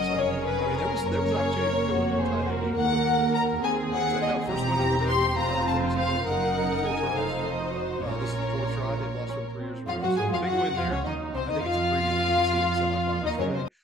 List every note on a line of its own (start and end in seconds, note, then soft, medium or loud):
0.00 0.16 F#1 soft
0.00 0.16 F#2 soft
0.00 0.16 C#4 soft
0.00 0.18 F#4 soft
0.00 1.01 A#4 soft
0.00 0.17 D#5 medium
0.17 1.04 F1 medium
0.17 1.04 F2 medium
0.17 1.02 C#4 soft
0.17 1.02 G#4 medium
0.17 0.46 C#5 medium
0.46 0.75 B4 medium
0.76 1.04 A#4 medium
1.03 1.89 F#1 medium
1.03 1.89 F#2 soft
1.03 3.64 A#3 medium
1.03 1.32 A#4 medium
1.03 1.89 A#4 soft
1.03 2.49 C#5 medium
1.33 1.62 G#4 medium
1.61 1.90 A#4 medium
1.89 2.77 F1 medium
1.89 2.77 F2 soft
1.89 2.18 F#4 medium
1.89 2.19 C#5 soft
2.19 2.48 G#4 medium
2.19 2.48 C5 medium
2.48 2.77 F#4 medium
2.48 2.75 A#4 medium
2.76 3.62 D#2 medium
2.76 3.62 A#4 medium
2.76 3.62 A#4 soft
2.76 3.31 F#5 medium
3.34 3.42 A#5 medium
3.63 4.49 D#2 medium
3.63 4.49 D#2 soft
3.63 4.49 C4 soft
3.63 4.49 G#4 soft
3.63 4.51 G#4 medium
3.63 3.72 G#5 medium
3.93 4.21 F#5 medium
4.22 4.30 D#5 medium
4.50 5.38 E1 medium
4.50 5.38 E2 medium
4.50 5.37 C4 soft
4.50 5.36 G4 medium
4.50 5.37 G4 soft
4.50 5.08 A#5 medium
5.09 5.38 C6 medium
5.38 6.26 F1 medium
5.38 6.26 F2 medium
5.38 6.25 C4 soft
5.38 6.26 F4 medium
5.38 6.26 C5 soft
5.38 5.67 A#5 medium
5.68 5.76 A5 medium
5.97 6.26 F5 medium
6.26 7.12 F#1 medium
6.26 7.12 F#2 soft
6.26 7.12 D#4 soft
6.26 7.14 A#4 medium
6.26 7.12 A#4 soft
6.26 6.85 F#5 medium
6.85 7.16 G#5 medium
7.15 8.04 F1 soft
7.15 8.05 F2 soft
7.15 8.05 D#4 soft
7.15 7.61 A4 soft
7.15 8.04 C5 soft
7.15 7.46 F5 medium
7.46 7.76 D#5 medium
7.61 8.06 F#4 soft
7.77 8.07 C5 soft
8.06 9.67 A#1 soft
8.06 9.67 A#2 soft
8.06 8.91 C#4 soft
8.06 8.89 F4 soft
8.06 9.55 A#4 medium
8.06 9.40 C#5 soft
8.97 9.05 F4 soft
9.28 9.36 C#4 soft
9.58 9.87 C4 soft
9.87 10.01 F2 medium
9.87 10.02 F3 soft
9.87 9.93 F4 medium
9.87 10.02 F4 soft
9.87 9.94 F5 medium
10.02 10.09 F#2 soft
10.02 10.08 F#3 soft
10.02 10.08 F#4 soft
10.02 10.17 F#4 medium
10.02 10.10 F#5 medium
10.17 10.32 G#2 medium
10.17 10.32 G#3 soft
10.17 10.31 G#4 medium
10.17 10.32 G#4 soft
10.17 10.23 G#5 medium
10.31 10.46 F2 soft
10.31 10.47 F3 soft
10.31 10.46 F4 soft
10.31 10.47 F4 soft
10.31 10.39 F5 medium
10.46 10.75 F#2 soft
10.46 10.76 F#3 soft
10.46 10.76 F#4 medium
10.46 10.76 F#4 soft
10.46 10.75 F#5 medium
10.76 10.90 F2 medium
10.76 10.91 F3 soft
10.76 10.82 F4 medium
10.76 10.91 F4 soft
10.76 10.91 F5 medium
10.91 11.05 C#2 medium
10.91 10.97 C#3 soft
10.91 11.06 C#4 soft
10.91 10.97 C#4 soft
10.91 11.06 C#5 medium
11.05 11.35 D#2 soft
11.05 11.14 D#3 soft
11.05 11.14 D#4 soft
11.05 11.35 D#4 medium
11.05 11.14 D#5 soft
11.34 11.49 C2 soft
11.34 11.49 C3 soft
11.34 11.49 C4 soft
11.34 11.41 C4 medium
11.34 11.49 C5 medium
11.49 11.63 D#2 soft
11.49 11.63 D#3 soft
11.49 11.64 D#4 soft
11.49 11.64 D#5 medium
11.63 13.21 F2 medium
11.63 13.24 F3 medium
11.63 13.24 F4 medium
11.63 13.21 F5 medium
13.24 13.38 D#2 medium
13.24 13.38 D#3 soft
13.24 13.38 D#4 soft
13.24 13.31 D#5 medium
13.39 13.47 F#2 soft
13.39 13.53 C#3 medium
13.39 13.47 F#3 soft
13.39 13.47 C#4 soft
13.39 13.47 A#4 soft
13.39 13.45 C#5 medium
13.53 13.67 C3 soft
13.53 13.68 C5 soft